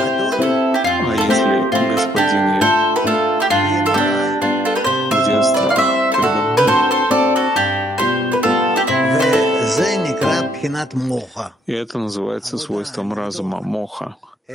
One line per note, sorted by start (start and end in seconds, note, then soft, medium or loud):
0.00 0.31 C4 medium
0.00 0.31 E4 soft
0.00 0.29 G4 medium
0.00 0.31 G4 medium
0.00 0.29 C5 medium
0.32 0.41 G4 medium
0.32 0.42 B4 medium
0.38 0.75 C4 medium
0.38 0.75 E4 medium
0.38 0.73 E4 medium
0.38 0.76 G4 medium
0.43 0.73 A4 medium
0.74 0.85 E4 medium
0.74 0.84 G4 medium
0.84 1.27 F2 medium
0.84 1.17 C4 medium
0.84 1.16 F4 medium
1.18 1.25 F4 medium
1.18 1.23 A4 loud
1.28 1.64 F3 medium
1.28 1.64 A3 medium
1.28 1.64 C4 medium
1.28 1.71 C4 medium
1.28 1.71 G4 medium
1.72 2.08 F3 medium
1.72 2.08 A3 soft
1.72 2.08 C4 medium
1.72 1.96 C4 medium
1.72 1.97 F4 medium
1.97 2.03 F4 medium
1.97 2.02 A4 medium
2.16 2.60 D3 medium
2.16 2.59 D4 medium
2.16 2.58 G4 medium
2.60 2.96 A3 medium
2.60 2.97 D4 soft
2.60 2.97 F4 medium
2.60 2.93 A4 medium
2.60 2.93 C5 loud
2.96 3.05 G4 medium
2.96 3.06 B4 medium
3.04 3.41 A3 medium
3.04 3.41 D4 medium
3.04 3.42 F4 medium
3.04 3.38 F4 medium
3.04 3.39 A4 medium
3.40 3.45 E4 medium
3.40 3.46 G4 medium
3.50 3.94 G2 medium
3.50 3.83 D4 medium
3.50 3.86 F4 loud
3.86 3.95 F4 medium
3.86 3.96 A4 medium
3.94 4.31 G3 soft
3.94 4.32 B3 soft
3.94 4.32 D4 medium
3.94 4.39 D4 medium
3.94 4.37 G4 medium
4.41 4.78 G3 medium
4.41 4.78 B3 soft
4.41 4.64 D4 medium
4.41 4.78 D4 medium
4.41 4.66 F4 medium
4.65 4.75 F4 medium
4.65 4.76 A4 medium
4.76 4.86 G4 medium
4.76 4.84 B4 medium
4.84 5.30 C3 medium
4.84 5.09 G4 medium
4.84 5.10 C5 loud
5.11 5.53 C5 medium
5.11 5.56 E5 loud
5.33 5.68 G3 soft
5.33 5.68 C4 soft
5.33 5.68 E4 medium
5.54 5.68 B4 medium
5.54 5.70 D5 loud
5.69 5.75 D5 soft
5.69 5.77 F5 medium
5.76 6.13 G3 medium
5.76 6.13 C4 soft
5.76 6.13 E4 medium
5.76 6.09 C5 medium
5.76 6.10 E5 medium
6.12 6.21 A4 medium
6.12 6.23 C5 medium
6.22 6.66 D3 medium
6.22 6.54 F#4 medium
6.22 6.55 A4 medium
6.57 6.67 G4 medium
6.57 6.67 B4 loud
6.67 7.02 C4 medium
6.67 7.02 D4 soft
6.67 7.02 F#4 medium
6.67 6.89 A4 medium
6.67 6.90 C5 loud
6.91 7.10 A4 medium
6.91 7.10 C5 medium
7.10 7.46 C4 medium
7.10 7.47 D4 medium
7.10 7.47 F#4 medium
7.10 7.33 A4 medium
7.10 7.35 D5 medium
7.36 7.54 F#4 medium
7.36 7.55 A4 medium
7.56 7.98 G2 medium
7.56 7.97 D4 medium
7.56 7.97 G4 loud
7.98 8.35 B2 medium
7.98 8.35 G3 medium
7.98 8.36 F4 medium
7.98 8.30 G4 medium
7.98 8.33 C5 medium
8.32 8.37 G4 medium
8.32 8.38 B4 medium
8.43 8.80 G3 medium
8.43 8.80 B3 medium
8.43 8.75 F4 medium
8.43 8.80 F4 medium
8.43 8.78 A4 medium
8.76 8.81 E4 medium
8.76 8.82 G4 medium
8.87 9.32 C3 medium
8.87 9.17 C4 medium
8.87 9.20 E4 medium
9.19 9.31 G4 medium
9.19 9.22 A4 soft
9.19 9.32 B4 loud
9.19 9.22 C5 medium
9.33 9.69 G3 medium
9.33 9.69 C4 soft
9.33 9.75 E4 medium
9.33 9.69 E4 medium
9.33 9.74 A4 medium
9.77 10.14 G3 soft
9.77 10.14 C4 soft
9.77 10.19 E4 medium
9.77 10.14 E4 medium
9.77 10.19 A4 medium
10.21 10.44 C3 soft
10.21 10.45 G3 soft
10.21 10.45 C4 soft
10.21 10.45 E4 soft
10.21 10.44 G4 medium
10.21 10.46 G4 medium
10.21 10.44 C5 medium